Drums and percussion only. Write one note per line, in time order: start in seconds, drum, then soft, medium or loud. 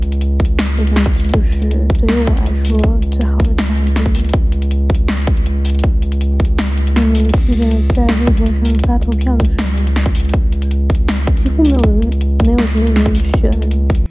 0.02 closed hi-hat medium
0.12 closed hi-hat medium
0.21 closed hi-hat medium
0.40 kick medium
0.40 closed hi-hat soft
0.45 closed hi-hat medium
0.59 snare loud
0.59 closed hi-hat medium
0.77 closed hi-hat medium
0.87 closed hi-hat medium
0.96 snare medium
0.96 closed hi-hat medium
1.06 kick medium
1.15 closed hi-hat medium
1.20 closed hi-hat medium
1.25 closed hi-hat soft
1.29 closed hi-hat medium
1.33 kick loud
1.33 closed hi-hat medium
1.52 closed hi-hat medium
1.62 closed hi-hat medium
1.71 closed hi-hat medium
1.90 kick medium
1.90 closed hi-hat soft
1.95 closed hi-hat medium
2.09 snare loud
2.09 closed hi-hat medium
2.27 kick loud
2.27 closed hi-hat medium
2.37 closed hi-hat medium
2.46 closed hi-hat medium
2.65 open hi-hat medium
2.70 closed hi-hat medium
2.75 closed hi-hat soft
2.79 closed hi-hat medium
2.83 kick loud
2.83 closed hi-hat medium
3.02 closed hi-hat medium
3.12 closed hi-hat medium
3.21 closed hi-hat medium
3.40 kick medium
3.40 closed hi-hat soft
3.45 closed hi-hat medium
3.58 snare loud
3.58 closed hi-hat medium
3.77 closed hi-hat medium
3.87 closed hi-hat medium
3.96 snare medium
3.96 closed hi-hat medium
4.06 kick medium
4.15 open hi-hat loud
4.20 closed hi-hat medium
4.24 closed hi-hat soft
4.29 closed hi-hat medium
4.33 kick loud
4.33 closed hi-hat medium
4.52 closed hi-hat medium
4.62 closed hi-hat medium
4.71 closed hi-hat medium
4.90 kick medium
4.90 closed hi-hat soft
4.95 closed hi-hat medium
5.08 snare loud
5.08 closed hi-hat medium
5.27 kick loud
5.27 closed hi-hat medium
5.37 closed hi-hat medium
5.46 closed hi-hat medium
5.65 open hi-hat loud
5.70 closed hi-hat medium
5.75 closed hi-hat soft
5.79 closed hi-hat medium
5.83 kick loud
5.83 closed hi-hat medium
6.02 closed hi-hat medium
6.12 closed hi-hat medium
6.21 closed hi-hat medium
6.40 kick medium
6.40 closed hi-hat medium
6.45 closed hi-hat medium
6.59 snare loud
6.59 closed hi-hat medium
6.77 closed hi-hat medium
6.87 closed hi-hat medium
6.96 snare medium
6.96 closed hi-hat medium
7.15 open hi-hat loud
7.20 closed hi-hat medium
7.25 closed hi-hat soft
7.29 closed hi-hat medium
7.34 kick loud
7.34 closed hi-hat medium
7.34 crash medium
7.52 closed hi-hat medium
7.62 closed hi-hat medium
7.71 closed hi-hat medium
7.90 kick medium
7.90 closed hi-hat medium
7.95 closed hi-hat medium
8.09 snare loud
8.09 closed hi-hat medium
8.27 kick loud
8.27 closed hi-hat medium
8.37 closed hi-hat medium
8.46 closed hi-hat medium
8.65 open hi-hat loud
8.70 closed hi-hat medium
8.75 closed hi-hat medium
8.79 closed hi-hat medium
8.84 kick loud
8.84 closed hi-hat medium
9.02 closed hi-hat medium
9.12 closed hi-hat medium
9.21 closed hi-hat medium
9.40 kick medium
9.40 closed hi-hat medium
9.45 closed hi-hat medium
9.59 snare loud
9.59 closed hi-hat medium
9.77 closed hi-hat medium
9.87 closed hi-hat medium
9.96 snare medium
9.96 closed hi-hat medium
10.06 kick medium
10.15 open hi-hat loud
10.20 closed hi-hat medium
10.25 closed hi-hat soft
10.29 closed hi-hat medium
10.34 kick loud
10.34 closed hi-hat medium
10.52 closed hi-hat medium
10.62 closed hi-hat medium
10.71 closed hi-hat medium
10.90 kick medium
10.90 closed hi-hat medium
10.95 closed hi-hat medium
11.08 snare loud
11.08 closed hi-hat medium
11.27 kick loud
11.27 closed hi-hat medium
11.37 closed hi-hat medium
11.46 closed hi-hat medium
11.65 open hi-hat medium
11.70 closed hi-hat medium
11.74 closed hi-hat soft
11.79 closed hi-hat medium
11.83 kick loud
11.83 closed hi-hat medium
12.02 closed hi-hat medium
12.12 closed hi-hat medium
12.21 closed hi-hat medium
12.40 kick medium
12.40 closed hi-hat medium
12.45 closed hi-hat medium
12.58 snare loud
12.58 closed hi-hat medium
12.77 closed hi-hat medium
12.87 closed hi-hat medium
12.96 snare medium
12.96 closed hi-hat medium
13.06 kick medium
13.15 open hi-hat medium
13.20 closed hi-hat medium
13.25 closed hi-hat soft
13.29 closed hi-hat medium
13.34 kick loud
13.34 closed hi-hat medium
13.52 closed hi-hat medium
13.62 closed hi-hat medium
13.71 closed hi-hat medium
13.90 kick medium
13.90 closed hi-hat medium
13.95 closed hi-hat medium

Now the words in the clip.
我想这就是对于我来说最好的家的定义。嗯，我记得在微博上发投票的时候，几乎没有人，没有什么人选